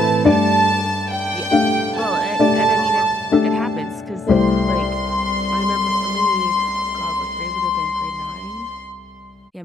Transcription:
Already playing: clean electric guitar A2 E3 A3 C4 E4 B4, grand piano C4 E4 A4 B4 C5, violin section A5
0.24 grand piano G2 A3 D4 G4 D5, clean electric guitar D4 G4 A4, violin section A5
1.11 violin section G5
1.51 grand piano A3 D4 G4 F5
1.98 violin section A5
2.39 grand piano A3 D4 G4 D5
3.32 grand piano A3 D4 G4 A4
4.27 grand piano C2 A3 E4 G4, violin section C6
4.31 grand piano C5

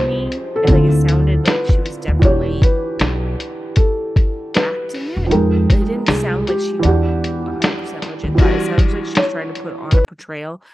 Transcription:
Already playing: upright bass C2, upright piano F3 D#4 G4 G#4, felt piano C5
0.32 closed hi-hat
0.56 felt piano A4
0.64 upright piano D3 C4, closed hi-hat
0.69 upright bass D2, upright piano E4, kick
0.73 upright piano F4
1.09 closed hi-hat
1.46 felt piano B4, snare, closed hi-hat
1.69 kick
1.86 closed hi-hat
2.08 upright bass D#2
2.19 upright bass E1, upright piano E3 D4, kick, closed hi-hat
2.25 upright piano F#4 G4, felt piano C#5
2.62 felt piano B4, kick, closed hi-hat
2.99 upright bass B1, snare, closed hi-hat
3.40 closed hi-hat
3.76 felt piano A4, kick, closed hi-hat
4.16 kick, closed hi-hat
4.54 felt piano B4, snare, closed hi-hat
4.94 open hi-hat
5.16 upright bass E1
5.26 upright piano F3 D#4
5.31 upright bass F2, upright piano G#3 G5, felt piano A#4, closed hi-hat
5.70 kick, closed hi-hat
6.06 upright bass C2, felt piano G#4, snare, closed hi-hat
6.47 felt piano G4, closed hi-hat
6.79 upright piano E3 D4, closed hi-hat
6.85 upright bass E2, upright piano G4 F#5
7.24 closed hi-hat
7.62 snare, closed hi-hat
8.02 snare, closed hi-hat
8.24 upright bass D#2
8.35 upright piano E3 D4, kick, crash
8.39 upright piano G3 F#4, felt piano F#4, closed hi-hat
8.78 kick, closed hi-hat
9.15 felt piano C#5, snare, closed hi-hat
9.55 closed hi-hat
9.91 felt piano B4, kick, closed hi-hat

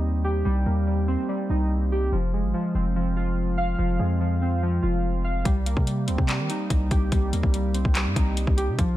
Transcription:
Already playing: 808-style bass D#2, synth keys G3 A#3 C4 D#4
0.24 synth keys G4
0.45 808-style bass C2, synth keys G3
0.66 808-style bass D#2, synth keys A#3
0.87 synth keys G3
1.08 synth keys C4
1.29 synth keys G3
1.50 808-style bass C2, synth keys D#4
1.92 synth keys G4
2.12 808-style bass F1, synth keys F3
2.33 synth keys G#3
2.43 808-style bass G#1
2.54 synth keys F3
2.74 808-style bass F1, synth keys C4
2.96 synth keys F3
3.16 synth keys F4
3.57 synth keys F5
3.78 808-style bass F1, synth keys F3
3.99 808-style bass F2, synth keys G#3
4.21 synth keys F3
4.42 synth keys C4
4.63 synth keys F3
4.83 808-style bass F1, synth keys F4
5.24 synth keys F5
5.45 808-style bass C2, synth keys G3, kick, closed hi-hat
5.66 synth keys A#3, closed hi-hat
5.77 808-style bass C3, kick
5.87 synth keys G3, closed hi-hat
6.07 808-style bass C#2, synth keys C4, closed hi-hat
6.18 808-style bass C3, kick
6.28 synth keys G3, clap, closed hi-hat
6.39 808-style bass D#3
6.50 synth keys D#4, closed hi-hat
6.70 808-style bass C2, kick, closed hi-hat
6.91 808-style bass C2, synth keys G4, kick, closed hi-hat
7.12 808-style bass C2, synth keys G3, kick, closed hi-hat
7.33 808-style bass D#2, synth keys A#3, closed hi-hat
7.43 808-style bass C2, kick
7.54 synth keys G3, closed hi-hat
7.74 synth keys C4, closed hi-hat
7.85 808-style bass C2, kick
7.95 synth keys G3, clap, closed hi-hat
8.06 808-style bass G2
8.16 808-style bass C2, synth keys D#4, kick, closed hi-hat
8.37 closed hi-hat
8.47 808-style bass C2, kick
8.57 synth keys G4, closed hi-hat
8.68 808-style bass C3
8.79 808-style bass A#1, synth keys F3, kick, closed hi-hat

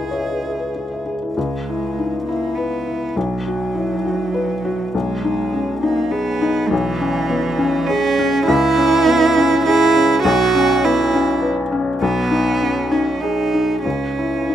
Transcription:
Already playing: felt piano C#2 E4 G#4 B4 D#5, cello G#4
0.11 felt piano C#5 E5
0.29 felt piano B4
0.46 felt piano E5
0.60 felt piano B4
0.76 felt piano G#4
0.92 felt piano E5
1.06 felt piano G#4
1.22 felt piano E4
1.35 felt piano C#2, cello G#3
1.69 felt piano E4
1.99 felt piano D#4
2.26 cello A#3, felt piano E4
2.55 cello B3, felt piano B4
2.87 felt piano E4
3.16 felt piano B1, cello F#3
3.46 felt piano F#4
3.75 felt piano E4
4.05 felt piano F#4
4.34 felt piano B4
4.65 felt piano F#4
4.92 felt piano B1, cello G#3
5.24 felt piano D#4
5.54 felt piano C#4
5.82 cello A#3, felt piano D#4
6.11 cello B3, felt piano G#4
6.42 felt piano D#4
6.70 felt piano B1, cello E3
7.00 felt piano C#4
7.30 felt piano B3
7.58 felt piano C#4
7.87 cello C#4, felt piano G#4
8.19 felt piano C#4
8.47 felt piano C#2, cello E4
8.78 felt piano C#4
9.06 felt piano B3
9.37 felt piano C#4
9.66 cello E4, felt piano G#4
9.96 felt piano C#4
10.24 felt piano B1, cello F#4
10.55 felt piano C#4
10.84 felt piano B3, cello E4
11.14 felt piano C#4
11.42 felt piano B4
11.72 felt piano C#4
12.01 felt piano B1, cello B3
12.31 felt piano D#4
12.62 felt piano C#4
12.92 cello C#4, felt piano D#4
13.21 cello D#4, felt piano G#4
13.54 felt piano D#4
13.83 felt piano C#2, cello C#4
14.18 felt piano E4
14.49 felt piano D#4

